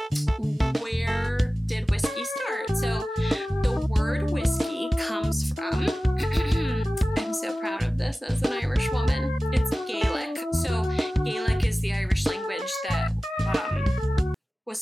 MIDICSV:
0, 0, Header, 1, 5, 480
1, 0, Start_track
1, 0, Tempo, 639659
1, 1049, Time_signature, 4, 2, 24, 8
1, 10764, End_track
2, 0, Start_track
2, 0, Title_t, "Tenor saxophone"
2, 0, Program_c, 0, 66
2, 206, Note_on_c, 0, 69, 93
2, 281, Note_off_c, 0, 69, 0
2, 453, Note_on_c, 0, 69, 111
2, 526, Note_off_c, 0, 69, 0
2, 804, Note_on_c, 0, 69, 100
2, 959, Note_off_c, 0, 69, 0
2, 7513, Note_on_c, 0, 69, 113
2, 7671, Note_off_c, 0, 69, 0
2, 10764, End_track
3, 0, Start_track
3, 0, Title_t, "Tonewheel organ"
3, 0, Program_c, 1, 16
3, 1543, Note_on_c, 1, 73, 96
3, 1862, Note_on_c, 1, 69, 82
3, 1866, Note_off_c, 1, 73, 0
3, 2005, Note_off_c, 1, 69, 0
3, 2020, Note_on_c, 1, 67, 93
3, 2263, Note_off_c, 1, 67, 0
3, 2266, Note_on_c, 1, 69, 87
3, 2505, Note_off_c, 1, 69, 0
3, 2508, Note_on_c, 1, 67, 87
3, 2826, Note_on_c, 1, 63, 85
3, 2829, Note_off_c, 1, 67, 0
3, 2895, Note_off_c, 1, 63, 0
3, 2991, Note_on_c, 1, 62, 85
3, 3306, Note_on_c, 1, 64, 85
3, 3311, Note_off_c, 1, 62, 0
3, 3990, Note_off_c, 1, 64, 0
3, 4184, Note_on_c, 1, 64, 75
3, 4309, Note_off_c, 1, 64, 0
3, 4319, Note_on_c, 1, 66, 86
3, 4672, Note_off_c, 1, 66, 0
3, 4674, Note_on_c, 1, 69, 90
3, 4899, Note_off_c, 1, 69, 0
3, 4908, Note_on_c, 1, 69, 90
3, 5124, Note_off_c, 1, 69, 0
3, 5144, Note_on_c, 1, 67, 82
3, 5269, Note_off_c, 1, 67, 0
3, 5274, Note_on_c, 1, 69, 84
3, 5372, Note_off_c, 1, 69, 0
3, 5385, Note_on_c, 1, 64, 81
3, 5829, Note_off_c, 1, 64, 0
3, 6344, Note_on_c, 1, 67, 100
3, 6449, Note_off_c, 1, 67, 0
3, 6579, Note_on_c, 1, 69, 106
3, 6815, Note_on_c, 1, 72, 105
3, 6822, Note_off_c, 1, 69, 0
3, 7036, Note_off_c, 1, 72, 0
3, 7065, Note_on_c, 1, 69, 95
3, 7301, Note_on_c, 1, 66, 96
3, 7305, Note_off_c, 1, 69, 0
3, 7455, Note_on_c, 1, 64, 78
3, 7461, Note_off_c, 1, 66, 0
3, 7613, Note_on_c, 1, 62, 84
3, 7618, Note_off_c, 1, 64, 0
3, 7776, Note_off_c, 1, 62, 0
3, 7786, Note_on_c, 1, 64, 93
3, 8002, Note_off_c, 1, 64, 0
3, 8026, Note_on_c, 1, 66, 91
3, 8707, Note_off_c, 1, 66, 0
3, 9222, Note_on_c, 1, 69, 98
3, 9462, Note_off_c, 1, 69, 0
3, 9467, Note_on_c, 1, 73, 95
3, 9704, Note_off_c, 1, 73, 0
3, 9705, Note_on_c, 1, 76, 99
3, 9809, Note_off_c, 1, 76, 0
3, 9931, Note_on_c, 1, 75, 92
3, 10152, Note_off_c, 1, 75, 0
3, 10172, Note_on_c, 1, 75, 110
3, 10324, Note_on_c, 1, 73, 99
3, 10333, Note_off_c, 1, 75, 0
3, 10487, Note_on_c, 1, 69, 87
3, 10490, Note_off_c, 1, 73, 0
3, 10634, Note_on_c, 1, 66, 93
3, 10651, Note_off_c, 1, 69, 0
3, 10764, Note_off_c, 1, 66, 0
3, 10764, End_track
4, 0, Start_track
4, 0, Title_t, "Fingered electric bass"
4, 0, Program_c, 2, 33
4, 89, Note_on_c, 2, 50, 100
4, 196, Note_off_c, 2, 50, 0
4, 325, Note_on_c, 2, 50, 85
4, 434, Note_off_c, 2, 50, 0
4, 452, Note_on_c, 2, 48, 88
4, 548, Note_off_c, 2, 48, 0
4, 692, Note_on_c, 2, 28, 89
4, 811, Note_off_c, 2, 28, 0
4, 811, Note_on_c, 2, 30, 83
4, 938, Note_off_c, 2, 30, 0
4, 938, Note_on_c, 2, 31, 94
4, 1033, Note_off_c, 2, 31, 0
4, 1049, Note_on_c, 2, 33, 87
4, 1359, Note_off_c, 2, 33, 0
4, 1416, Note_on_c, 2, 31, 90
4, 1512, Note_off_c, 2, 31, 0
4, 2019, Note_on_c, 2, 33, 102
4, 2218, Note_off_c, 2, 33, 0
4, 2383, Note_on_c, 2, 33, 96
4, 2476, Note_off_c, 2, 33, 0
4, 2626, Note_on_c, 2, 31, 85
4, 2718, Note_off_c, 2, 31, 0
4, 2735, Note_on_c, 2, 35, 92
4, 2841, Note_off_c, 2, 35, 0
4, 2867, Note_on_c, 2, 37, 85
4, 2959, Note_off_c, 2, 37, 0
4, 2977, Note_on_c, 2, 38, 99
4, 3285, Note_off_c, 2, 38, 0
4, 3338, Note_on_c, 2, 36, 82
4, 3434, Note_off_c, 2, 36, 0
4, 3929, Note_on_c, 2, 38, 97
4, 4133, Note_off_c, 2, 38, 0
4, 4297, Note_on_c, 2, 38, 96
4, 4393, Note_off_c, 2, 38, 0
4, 4540, Note_on_c, 2, 36, 100
4, 4635, Note_off_c, 2, 36, 0
4, 4653, Note_on_c, 2, 30, 82
4, 4781, Note_off_c, 2, 30, 0
4, 4781, Note_on_c, 2, 31, 92
4, 4875, Note_off_c, 2, 31, 0
4, 4893, Note_on_c, 2, 33, 95
4, 5203, Note_off_c, 2, 33, 0
4, 5264, Note_on_c, 2, 31, 85
4, 5357, Note_off_c, 2, 31, 0
4, 5861, Note_on_c, 2, 33, 105
4, 6060, Note_off_c, 2, 33, 0
4, 6223, Note_on_c, 2, 33, 102
4, 6316, Note_off_c, 2, 33, 0
4, 6469, Note_on_c, 2, 31, 90
4, 6560, Note_off_c, 2, 31, 0
4, 6578, Note_on_c, 2, 35, 91
4, 6682, Note_off_c, 2, 35, 0
4, 6696, Note_on_c, 2, 37, 89
4, 6792, Note_off_c, 2, 37, 0
4, 6815, Note_on_c, 2, 38, 100
4, 7179, Note_on_c, 2, 36, 80
4, 7191, Note_off_c, 2, 38, 0
4, 7274, Note_off_c, 2, 36, 0
4, 7905, Note_on_c, 2, 40, 94
4, 7997, Note_off_c, 2, 40, 0
4, 8006, Note_on_c, 2, 40, 79
4, 8137, Note_off_c, 2, 40, 0
4, 8137, Note_on_c, 2, 38, 95
4, 8232, Note_off_c, 2, 38, 0
4, 8377, Note_on_c, 2, 50, 91
4, 8472, Note_off_c, 2, 50, 0
4, 8616, Note_on_c, 2, 31, 92
4, 8711, Note_off_c, 2, 31, 0
4, 8728, Note_on_c, 2, 33, 88
4, 9038, Note_off_c, 2, 33, 0
4, 9093, Note_on_c, 2, 31, 86
4, 9189, Note_off_c, 2, 31, 0
4, 9680, Note_on_c, 2, 33, 94
4, 9885, Note_off_c, 2, 33, 0
4, 10050, Note_on_c, 2, 33, 100
4, 10147, Note_off_c, 2, 33, 0
4, 10288, Note_on_c, 2, 31, 80
4, 10385, Note_off_c, 2, 31, 0
4, 10402, Note_on_c, 2, 35, 89
4, 10511, Note_off_c, 2, 35, 0
4, 10523, Note_on_c, 2, 37, 90
4, 10622, Note_off_c, 2, 37, 0
4, 10644, Note_on_c, 2, 38, 106
4, 10764, Note_off_c, 2, 38, 0
4, 10764, End_track
5, 0, Start_track
5, 0, Title_t, "Drums"
5, 87, Note_on_c, 9, 42, 89
5, 162, Note_off_c, 9, 42, 0
5, 213, Note_on_c, 9, 36, 83
5, 288, Note_off_c, 9, 36, 0
5, 322, Note_on_c, 9, 46, 61
5, 397, Note_off_c, 9, 46, 0
5, 446, Note_on_c, 9, 42, 46
5, 449, Note_on_c, 9, 38, 36
5, 453, Note_on_c, 9, 36, 96
5, 521, Note_off_c, 9, 42, 0
5, 524, Note_off_c, 9, 38, 0
5, 528, Note_off_c, 9, 36, 0
5, 561, Note_on_c, 9, 42, 78
5, 562, Note_on_c, 9, 38, 111
5, 636, Note_off_c, 9, 42, 0
5, 637, Note_off_c, 9, 38, 0
5, 692, Note_on_c, 9, 42, 36
5, 767, Note_off_c, 9, 42, 0
5, 805, Note_on_c, 9, 42, 72
5, 880, Note_off_c, 9, 42, 0
5, 934, Note_on_c, 9, 42, 51
5, 1009, Note_off_c, 9, 42, 0
5, 1044, Note_on_c, 9, 42, 100
5, 1048, Note_on_c, 9, 36, 102
5, 1119, Note_off_c, 9, 42, 0
5, 1123, Note_off_c, 9, 36, 0
5, 1171, Note_on_c, 9, 42, 31
5, 1246, Note_off_c, 9, 42, 0
5, 1288, Note_on_c, 9, 42, 75
5, 1363, Note_off_c, 9, 42, 0
5, 1408, Note_on_c, 9, 42, 49
5, 1416, Note_on_c, 9, 36, 95
5, 1483, Note_off_c, 9, 42, 0
5, 1491, Note_off_c, 9, 36, 0
5, 1523, Note_on_c, 9, 42, 104
5, 1529, Note_on_c, 9, 38, 110
5, 1598, Note_off_c, 9, 42, 0
5, 1605, Note_off_c, 9, 38, 0
5, 1661, Note_on_c, 9, 42, 36
5, 1736, Note_off_c, 9, 42, 0
5, 1768, Note_on_c, 9, 38, 39
5, 1768, Note_on_c, 9, 42, 73
5, 1843, Note_off_c, 9, 38, 0
5, 1843, Note_off_c, 9, 42, 0
5, 1894, Note_on_c, 9, 42, 49
5, 1969, Note_off_c, 9, 42, 0
5, 2008, Note_on_c, 9, 42, 87
5, 2083, Note_off_c, 9, 42, 0
5, 2251, Note_on_c, 9, 42, 66
5, 2326, Note_off_c, 9, 42, 0
5, 2370, Note_on_c, 9, 42, 48
5, 2445, Note_off_c, 9, 42, 0
5, 2485, Note_on_c, 9, 42, 82
5, 2486, Note_on_c, 9, 38, 122
5, 2560, Note_off_c, 9, 42, 0
5, 2561, Note_off_c, 9, 38, 0
5, 2614, Note_on_c, 9, 42, 36
5, 2689, Note_off_c, 9, 42, 0
5, 2730, Note_on_c, 9, 36, 93
5, 2730, Note_on_c, 9, 46, 68
5, 2805, Note_off_c, 9, 36, 0
5, 2805, Note_off_c, 9, 46, 0
5, 2863, Note_on_c, 9, 42, 53
5, 2938, Note_off_c, 9, 42, 0
5, 2969, Note_on_c, 9, 42, 104
5, 2972, Note_on_c, 9, 36, 104
5, 3044, Note_off_c, 9, 42, 0
5, 3047, Note_off_c, 9, 36, 0
5, 3213, Note_on_c, 9, 42, 79
5, 3288, Note_off_c, 9, 42, 0
5, 3329, Note_on_c, 9, 42, 49
5, 3338, Note_on_c, 9, 36, 92
5, 3404, Note_off_c, 9, 42, 0
5, 3413, Note_off_c, 9, 36, 0
5, 3448, Note_on_c, 9, 42, 99
5, 3454, Note_on_c, 9, 38, 124
5, 3523, Note_off_c, 9, 42, 0
5, 3529, Note_off_c, 9, 38, 0
5, 3690, Note_on_c, 9, 36, 86
5, 3691, Note_on_c, 9, 42, 72
5, 3766, Note_off_c, 9, 36, 0
5, 3766, Note_off_c, 9, 42, 0
5, 3815, Note_on_c, 9, 42, 45
5, 3890, Note_off_c, 9, 42, 0
5, 3929, Note_on_c, 9, 42, 87
5, 4004, Note_off_c, 9, 42, 0
5, 4063, Note_on_c, 9, 42, 33
5, 4138, Note_off_c, 9, 42, 0
5, 4173, Note_on_c, 9, 42, 65
5, 4248, Note_off_c, 9, 42, 0
5, 4291, Note_on_c, 9, 42, 50
5, 4294, Note_on_c, 9, 38, 34
5, 4366, Note_off_c, 9, 42, 0
5, 4369, Note_off_c, 9, 38, 0
5, 4409, Note_on_c, 9, 42, 75
5, 4410, Note_on_c, 9, 38, 114
5, 4484, Note_off_c, 9, 42, 0
5, 4485, Note_off_c, 9, 38, 0
5, 4538, Note_on_c, 9, 36, 97
5, 4538, Note_on_c, 9, 42, 31
5, 4613, Note_off_c, 9, 36, 0
5, 4614, Note_off_c, 9, 42, 0
5, 4647, Note_on_c, 9, 46, 77
5, 4722, Note_off_c, 9, 46, 0
5, 4773, Note_on_c, 9, 42, 51
5, 4779, Note_on_c, 9, 36, 89
5, 4848, Note_off_c, 9, 42, 0
5, 4854, Note_off_c, 9, 36, 0
5, 4888, Note_on_c, 9, 42, 99
5, 4891, Note_on_c, 9, 36, 116
5, 4963, Note_off_c, 9, 42, 0
5, 4966, Note_off_c, 9, 36, 0
5, 5018, Note_on_c, 9, 42, 34
5, 5093, Note_off_c, 9, 42, 0
5, 5136, Note_on_c, 9, 42, 79
5, 5211, Note_off_c, 9, 42, 0
5, 5257, Note_on_c, 9, 42, 52
5, 5262, Note_on_c, 9, 36, 97
5, 5332, Note_off_c, 9, 42, 0
5, 5337, Note_off_c, 9, 36, 0
5, 5373, Note_on_c, 9, 42, 97
5, 5380, Note_on_c, 9, 38, 106
5, 5449, Note_off_c, 9, 42, 0
5, 5455, Note_off_c, 9, 38, 0
5, 5620, Note_on_c, 9, 38, 34
5, 5620, Note_on_c, 9, 42, 66
5, 5695, Note_off_c, 9, 38, 0
5, 5695, Note_off_c, 9, 42, 0
5, 5743, Note_on_c, 9, 42, 48
5, 5818, Note_off_c, 9, 42, 0
5, 5856, Note_on_c, 9, 42, 84
5, 5931, Note_off_c, 9, 42, 0
5, 5991, Note_on_c, 9, 42, 32
5, 6066, Note_off_c, 9, 42, 0
5, 6098, Note_on_c, 9, 42, 69
5, 6173, Note_off_c, 9, 42, 0
5, 6220, Note_on_c, 9, 42, 46
5, 6222, Note_on_c, 9, 38, 36
5, 6295, Note_off_c, 9, 42, 0
5, 6298, Note_off_c, 9, 38, 0
5, 6335, Note_on_c, 9, 42, 84
5, 6336, Note_on_c, 9, 38, 114
5, 6410, Note_off_c, 9, 42, 0
5, 6411, Note_off_c, 9, 38, 0
5, 6468, Note_on_c, 9, 42, 36
5, 6543, Note_off_c, 9, 42, 0
5, 6572, Note_on_c, 9, 36, 103
5, 6576, Note_on_c, 9, 46, 71
5, 6647, Note_off_c, 9, 36, 0
5, 6651, Note_off_c, 9, 46, 0
5, 6704, Note_on_c, 9, 42, 54
5, 6779, Note_off_c, 9, 42, 0
5, 6811, Note_on_c, 9, 42, 92
5, 6813, Note_on_c, 9, 36, 99
5, 6886, Note_off_c, 9, 42, 0
5, 6888, Note_off_c, 9, 36, 0
5, 7055, Note_on_c, 9, 42, 78
5, 7131, Note_off_c, 9, 42, 0
5, 7176, Note_on_c, 9, 42, 53
5, 7179, Note_on_c, 9, 36, 107
5, 7251, Note_off_c, 9, 42, 0
5, 7254, Note_off_c, 9, 36, 0
5, 7289, Note_on_c, 9, 42, 99
5, 7295, Note_on_c, 9, 38, 109
5, 7364, Note_off_c, 9, 42, 0
5, 7370, Note_off_c, 9, 38, 0
5, 7425, Note_on_c, 9, 42, 40
5, 7500, Note_off_c, 9, 42, 0
5, 7530, Note_on_c, 9, 36, 88
5, 7531, Note_on_c, 9, 42, 67
5, 7605, Note_off_c, 9, 36, 0
5, 7606, Note_off_c, 9, 42, 0
5, 7658, Note_on_c, 9, 42, 51
5, 7733, Note_off_c, 9, 42, 0
5, 7769, Note_on_c, 9, 42, 83
5, 7844, Note_off_c, 9, 42, 0
5, 8012, Note_on_c, 9, 42, 66
5, 8087, Note_off_c, 9, 42, 0
5, 8131, Note_on_c, 9, 42, 53
5, 8206, Note_off_c, 9, 42, 0
5, 8244, Note_on_c, 9, 42, 76
5, 8245, Note_on_c, 9, 38, 118
5, 8319, Note_off_c, 9, 42, 0
5, 8320, Note_off_c, 9, 38, 0
5, 8370, Note_on_c, 9, 42, 32
5, 8374, Note_on_c, 9, 36, 94
5, 8446, Note_off_c, 9, 42, 0
5, 8449, Note_off_c, 9, 36, 0
5, 8483, Note_on_c, 9, 46, 71
5, 8558, Note_off_c, 9, 46, 0
5, 8613, Note_on_c, 9, 42, 51
5, 8615, Note_on_c, 9, 36, 86
5, 8688, Note_off_c, 9, 42, 0
5, 8690, Note_off_c, 9, 36, 0
5, 8724, Note_on_c, 9, 42, 95
5, 8726, Note_on_c, 9, 36, 118
5, 8799, Note_off_c, 9, 42, 0
5, 8801, Note_off_c, 9, 36, 0
5, 8846, Note_on_c, 9, 42, 37
5, 8921, Note_off_c, 9, 42, 0
5, 8961, Note_on_c, 9, 42, 72
5, 9036, Note_off_c, 9, 42, 0
5, 9082, Note_on_c, 9, 42, 51
5, 9091, Note_on_c, 9, 36, 96
5, 9157, Note_off_c, 9, 42, 0
5, 9166, Note_off_c, 9, 36, 0
5, 9194, Note_on_c, 9, 42, 99
5, 9200, Note_on_c, 9, 38, 126
5, 9269, Note_off_c, 9, 42, 0
5, 9275, Note_off_c, 9, 38, 0
5, 9333, Note_on_c, 9, 42, 40
5, 9409, Note_off_c, 9, 42, 0
5, 9446, Note_on_c, 9, 38, 38
5, 9446, Note_on_c, 9, 42, 74
5, 9521, Note_off_c, 9, 38, 0
5, 9521, Note_off_c, 9, 42, 0
5, 9570, Note_on_c, 9, 42, 43
5, 9645, Note_off_c, 9, 42, 0
5, 9685, Note_on_c, 9, 42, 89
5, 9760, Note_off_c, 9, 42, 0
5, 9815, Note_on_c, 9, 42, 33
5, 9890, Note_off_c, 9, 42, 0
5, 9926, Note_on_c, 9, 42, 63
5, 10001, Note_off_c, 9, 42, 0
5, 10049, Note_on_c, 9, 42, 51
5, 10052, Note_on_c, 9, 38, 35
5, 10124, Note_off_c, 9, 42, 0
5, 10127, Note_off_c, 9, 38, 0
5, 10162, Note_on_c, 9, 42, 79
5, 10163, Note_on_c, 9, 38, 102
5, 10237, Note_off_c, 9, 42, 0
5, 10238, Note_off_c, 9, 38, 0
5, 10403, Note_on_c, 9, 36, 84
5, 10406, Note_on_c, 9, 46, 80
5, 10478, Note_off_c, 9, 36, 0
5, 10481, Note_off_c, 9, 46, 0
5, 10530, Note_on_c, 9, 42, 56
5, 10605, Note_off_c, 9, 42, 0
5, 10642, Note_on_c, 9, 42, 96
5, 10643, Note_on_c, 9, 36, 99
5, 10717, Note_off_c, 9, 42, 0
5, 10718, Note_off_c, 9, 36, 0
5, 10764, End_track
0, 0, End_of_file